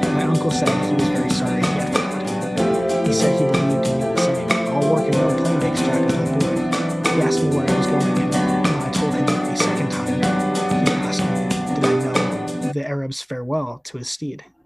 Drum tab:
HH |x-x-x-x-x-x-x-x-|x-x-x-x-x-x-x-x-|x-x-x-x-x-x-x-x-|x-x-x-x-x-x-x-x-|
SH |xxxxxxxxxxxxxxxx|xxxxxxxxxxxxxxxx|xxxxxxxxxxxxxxxx|xxxxxxxxxxxxxxxx|
SD |----r-----r-r---|------r---r-r---|----------r-r---|------r---r-r---|
BD |o--o--o-o-------|o--o--o-o-------|o--o--o-o-------|o--o--o-o-------|

HH |x-x-x-x-x-x-x-x-|
SH |xxxxxxxxxxxxxxxx|
SD |----r-----r-r---|
BD |o--o--o-o-------|